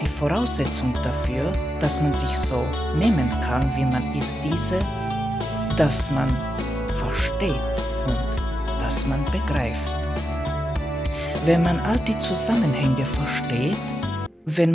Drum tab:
HH |xxxxxxxx|xxxxxxxx|xxxxxxxx|xxxxxxxx|
TB |--x---x-|--x---x-|--x---x-|--x---x-|
SD |--o---o-|--o---o-|--o---o-|--o---o-|
BD |o---oo--|o---o---|o---oo--|o---o---|

HH |xxxxxxxx|xxxxxxxx|
TB |--x---x-|--x---x-|
SD |--o---o-|--o---o-|
BD |o---oo--|o---o---|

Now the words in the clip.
die Voraussetzung dafür, dass man sich so nehmen kann, wie man ist, diese, dass man versteht und dass man begreift. Wenn man all die Zusammenhänge versteht, wenn